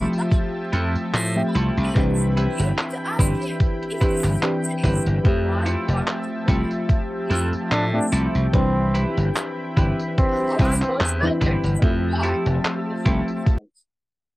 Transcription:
Already playing: F3 A3 C4 E4 F4 G4 A4 E5 G5 A5
0.13 tambourine
0.31 kick, closed hi-hat, tambourine
0.72 F2 E4 F4 G4 A4, closed hi-hat, tambourine
0.95 muted slap bass stroke, tambourine
1.14 A2, clap, closed hi-hat, tambourine
1.36 F3 A3 C4 G4 E5
1.55 C2 E4 F4 G4 A4, closed hi-hat, tambourine
1.77 C2, tambourine
1.94 C2 E3 C4 D4 E4 G4 B4 B5, kick, closed hi-hat, tambourine
2.37 C4 E4 G4 B4, closed hi-hat, tambourine
2.60 G1, tambourine
2.78 clap, closed hi-hat, tambourine
3.19 G1 E3 C4 D4 E4 G4 B4, kick, closed hi-hat, tambourine
3.42 tambourine
3.60 kick, closed hi-hat, tambourine
3.83 closed hi-hat
4.00 E3 C4 D4 E4 G4 B4, kick, closed hi-hat, tambourine
4.24 G1, clap, tambourine
4.42 E3 C4 D4 G4 B4, clap, closed hi-hat, tambourine
4.83 G1 E3 C4 D4 E4 G4 B4, kick, closed hi-hat, tambourine
5.06 G1, tambourine
5.23 F2 F3 A3 C4 G4 E5 A5, kick, closed hi-hat, tambourine
5.65 E4 F4 G4 A4, closed hi-hat, tambourine
5.88 F1, tambourine
6.07 clap, closed hi-hat, tambourine
6.47 C2 F3 A3 C4 E4 F4 G4 A4 E5, kick, closed hi-hat, tambourine
6.71 tambourine
6.89 kick, closed hi-hat, tambourine
7.30 F2 E4 F4 G4 A4, closed hi-hat, tambourine
7.53 muted slap bass stroke, tambourine
7.71 A2 D4, clap, closed hi-hat, tambourine
7.93 F3 A3 C4 D4 G4 E5
8.12 C2 E4 F4 G4 A4, closed hi-hat, tambourine
8.35 C2, tambourine
8.52 C2 E3 C4 D4 E4 G4 B4 B5, kick, closed hi-hat, tambourine
8.94 C4 E4 G4 B4, closed hi-hat, tambourine
9.17 G1, tambourine
9.36 clap, closed hi-hat, tambourine
9.76 G1 E3 C4 D4 E4 G4 B4, kick, closed hi-hat, tambourine
9.99 tambourine
10.18 C4, kick, closed hi-hat, tambourine
10.59 C2 C4 E4 G4 B4, kick, closed hi-hat, tambourine
10.82 C4, muted slap bass stroke, clap, tambourine
11.00 E2, clap, closed hi-hat, tambourine
11.22 E3 C4 D4 E4 B4
11.41 G1 C4 E4 G4 B4, kick, closed hi-hat, tambourine
11.64 G1, tambourine
11.81 F2 F3 A3 C4 G4 E5 A5, kick, closed hi-hat, tambourine
12.23 E4 F4 G4 A4, closed hi-hat, tambourine
12.46 F1, tambourine
12.65 clap, closed hi-hat, tambourine
13.05 C2 F3 A3 C4 E4 F4 G4 A4 E5, kick, closed hi-hat, tambourine
13.28 tambourine
13.47 kick, closed hi-hat, tambourine

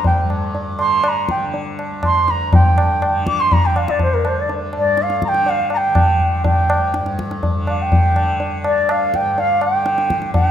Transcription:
Already playing: D2 G2 D3
0.04 G5, tabla tin, tabla ge
0.21 G2
0.30 tabla na
0.55 tabla tin
0.79 D3 C6, tabla na
1.04 C6, tabla na
1.08 A#5
1.29 G5, tabla ke
1.33 D3
1.54 tabla tin
1.79 tabla na
1.90 D2
2.03 C6, tabla na, tabla ge
2.28 A#5, tabla te
2.53 G2 G5, tabla tin, tabla ge
2.78 tabla na
3.02 tabla na
3.09 D3
3.27 D6, tabla ke
3.40 C6
3.52 A#5, tabla tin, tabla ge
3.65 D3 G5
3.76 F5, tabla na
3.88 D5, tabla ke
3.99 C5, tabla tin, tabla ge
4.13 A#4
4.22 D2, tabla na
4.27 C5
4.40 D5
4.49 tabla tin
4.73 G2, tabla na
4.78 D5
4.97 tabla te
5.02 F5
5.10 tabla te
5.22 A#5, tabla ke
5.28 D3 G5
5.34 tabla te
5.46 F5, tabla tin
5.70 A#5, tabla na
5.77 G5
5.88 D3
5.95 tabla na, tabla ge
6.20 tabla ge
6.43 D2 G5, tabla tin, tabla ge
6.70 tabla na
6.94 G2, tabla te
7.06 tabla te
7.19 tabla ke
7.31 tabla te
7.43 tabla tin, tabla ge
7.54 D3
7.67 F5, tabla na
7.81 G5
7.92 tabla tin, tabla ge
8.10 D3
8.16 tabla na
8.40 tabla tin
8.64 D2 D5, tabla na
8.89 F5, tabla na
9.14 G5, tabla ke
9.20 G2
9.38 F5, tabla tin
9.61 G5, tabla na
9.74 D3
9.86 tabla te
9.98 tabla te
10.10 tabla ke
10.22 tabla te
10.32 D3 F#5, tabla tin, tabla ge
10.47 G5

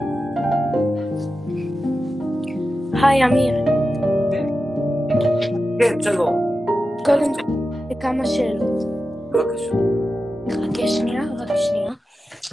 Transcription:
Already playing: D#2 A#2 D3 G3 G5 G#5
0.02 D4
0.36 D3 F5
0.43 G5
0.51 F5
0.73 G#2 C5
1.11 D#3
1.47 F3
1.84 C4
2.20 D#4
2.56 F3
2.93 D#2
3.30 A#2 D5
3.66 D3 D#5
4.02 G3 D5
4.39 D4
4.77 D3
5.10 A#2 D#5
5.16 D5
5.24 D#5
5.51 F3
5.88 D#4
6.26 F4 F5
6.67 G#4 A#5
7.07 D#4 D#5
7.48 D#2
8.23 G3 A#3 D#4 D5
8.61 G3 A#3 D#4 C5
9.34 A#4
9.70 A#1 G4
10.46 G3 A#3 D#4
10.81 G3 A#3 D#4 D#5
11.50 D5

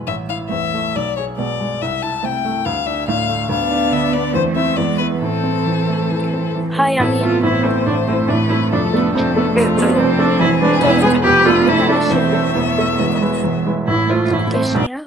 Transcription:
Already playing: E2 E4
0.07 A1 E5
0.29 E4 F5
0.49 E2 A3 C4 E5
0.74 A3
0.95 B1 D5
1.17 G#4 C#5
1.37 B2 G#3 B3 D5
1.60 G#3
1.82 C2 E5
2.02 E4 A5
2.23 C3 A3 C4 G5
2.45 A3
2.65 D2 F5
2.87 D4 E5
3.07 A2 A3 D4 F5
3.28 A3
3.49 D2 B3 D4 F5
3.71 D4
3.92 D3 E5
4.12 B3 D5
4.34 E2 A3 C4 C5
4.56 C4 E4 E5
4.77 E2 G#3 B3 D5
4.98 B3 E4 B4
5.21 A2 E3 C4 A4
5.43 C4
5.66 E3
5.89 A3
6.11 E3
6.33 C4
6.55 E3
6.77 A3
6.99 A1 A2 B3 E4 A4
7.20 A3 C4 E4 F4
7.43 A1 A2 E4 C5
7.64 A3 C4 E4
7.86 A1 A2 A3 D4
8.07 A3 C4 E4
8.28 A1 A2 D4 B4
8.49 A3 C4 E4
8.72 F1 F2 D4 A4
8.93 A3 B3 D4 A4
9.13 F1 F2 A3 C4 A4
9.36 A3 B3 D4 A4
9.56 F1 F2 A3 C4 F4
9.77 A3 B3 D4 A4
9.96 F1 F2 C4 A4
10.18 A3 D4 A4
10.40 E1 E2 E4 G#4
10.61 G#3 B3 D4 B4
10.81 E1 E2 B3 E4
11.01 G#3 B3 G#4 B4
11.23 F1 F2 B3 G4 B4
11.45 A3 D4 F4 A4
11.66 F1 F2 A3 E4 A4
11.89 A3 D4 A4
12.10 E1 E2 A3 C4 E5
12.32 A3 E4 A4
12.55 E1 E2 B3
12.78 A3 E4 A4
12.99 E1 E2 G#3
13.22 G#3 E4 B4
13.44 E1 E2
13.66 G#3 E4 B4
13.87 A1 A2 A3 E4
14.09 A3 E4 F4 C5
14.31 A1 A2 E4
14.52 A3 C4 E4 C5
14.74 B1 B2 G#3 D4 D5

